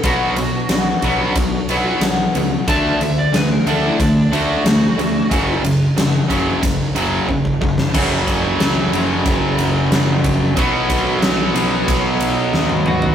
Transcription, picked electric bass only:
0.04 B1
0.36 B1
0.69 B1
1.02 B1
1.35 B1
1.68 B1
2.02 B1
2.35 C#2
2.67 D2
2.99 D2
3.33 D2
3.65 D2
4.00 D2
4.33 D2
4.65 D2
4.98 D2
5.31 F#1
5.63 F#1
5.96 F#1
6.30 F#1
6.63 F#1
6.95 F#1
7.28 F#1
7.61 F#1
7.94 F#1
8.60 C#2
8.92 F#1
9.26 F#1
9.58 F#1
9.90 F#1
10.24 F#1
10.57 B1
10.90 B1
11.22 B1
11.55 B1
11.88 B1
12.20 B1
12.53 D#2

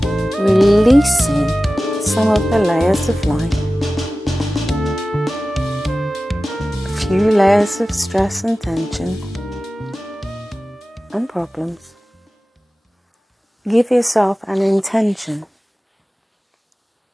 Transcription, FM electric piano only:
0.02 C4 D#4 G4 A4
1.77 C4 D#4 G4 G#4
1.85 A4
2.34 D4 D#4 G4 A4
4.68 C4 D4 F4 A4
7.01 A#3 D4 F4 G4
7.10 A4
8.76 A3 D4 F4 A4
8.82 A#3
9.34 A#3 D4 D#4 G4
11.67 A3 D4 D#4 G4
13.14 A5
13.42 A3 D4 D#4 G4 G5
13.72 F5

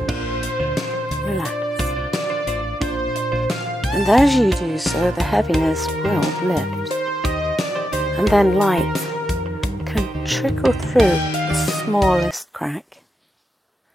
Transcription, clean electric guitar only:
0.08 D4 F4 C5
0.26 muted clean electric guitar stroke
0.43 muted clean electric guitar stroke
0.60 D4 F4 C5
0.77 muted clean electric guitar stroke
0.94 muted clean electric guitar stroke
1.28 muted clean electric guitar stroke
1.45 muted clean electric guitar stroke
1.62 muted clean electric guitar stroke
1.79 D4 F4 C5
1.96 D4 F4 C5
2.13 muted clean electric guitar stroke
2.30 D4 F4 C5
2.47 D4 F4 C5
2.65 muted clean electric guitar stroke
2.81 D4 F4 C5
2.98 muted clean electric guitar stroke
3.15 muted clean electric guitar stroke
3.32 D4 F4 C5
3.49 muted clean electric guitar stroke
3.66 muted clean electric guitar stroke
4.00 muted clean electric guitar stroke
4.18 muted clean electric guitar stroke
4.34 muted clean electric guitar stroke
4.51 D4 F4 C5
4.68 D4 F4 C5
4.85 muted clean electric guitar stroke
5.02 D4 F4 C5
5.19 D4 F4 C5
5.54 D#4 G4 C5
5.71 muted clean electric guitar stroke
5.88 muted clean electric guitar stroke
6.05 D#4 G4 C5
6.22 muted clean electric guitar stroke
6.39 muted clean electric guitar stroke
6.73 muted clean electric guitar stroke
6.90 muted clean electric guitar stroke
7.07 muted clean electric guitar stroke
7.24 D#4 G4 C5
7.41 D#4 G4 C5
7.58 muted clean electric guitar stroke
7.75 D#4 G4 C5
7.92 D#4 G4 C5
8.10 muted clean electric guitar stroke
8.26 D#4 G4 C5
8.44 muted clean electric guitar stroke
8.60 muted clean electric guitar stroke
8.78 D#4 G4 C5
8.95 muted clean electric guitar stroke
9.12 muted clean electric guitar stroke
9.46 muted clean electric guitar stroke
9.63 muted clean electric guitar stroke
9.80 muted clean electric guitar stroke
9.97 D#4 G4 C5
10.14 D#4 G4 C5
10.48 muted clean electric guitar stroke
10.65 D#4 G4 C5
10.82 muted clean electric guitar stroke
10.99 D#4 G4 D5
11.16 muted clean electric guitar stroke
11.33 muted clean electric guitar stroke
11.50 D#4 G4 D5
11.67 muted clean electric guitar stroke
11.85 muted clean electric guitar stroke
12.19 muted clean electric guitar stroke

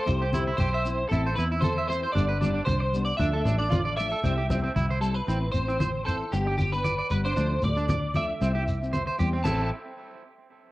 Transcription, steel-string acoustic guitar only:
0.06 C4 E4 G4
0.32 C4 E4 G4
0.85 C4 E4
1.11 C4 E4, muted steel-string acoustic guitar stroke
1.35 E3 C4 E4
1.50 C4 E4
1.88 E3 C4 E4
2.15 G3 B3 D4
2.41 G3 B3 D4
2.93 G3 B3 D4
3.19 F3 A3 D4
3.45 F3 A3 D4
3.59 A3 D4
3.98 F3 A3 D4
4.23 G3 C4 E4
4.50 G3 C4 E4
5.00 G3 C4 E4
5.27 E3 C4 E4
5.53 E3 C4 E4
5.67 C4 E4
6.06 E3 C4 E4
6.33 G3 B3 D4
6.46 B3 D4
6.72 B3 D4
7.10 G3 B3 D4
7.36 F3 A3 D4
7.63 F3 A3 D4
7.77 A3 D4
8.14 F3 A3 D4
8.40 G3 C4 E4
8.54 C4 E4
8.80 C4 E4
9.18 G3 C4 E4
9.44 C4 A4, muted steel-string acoustic guitar stroke

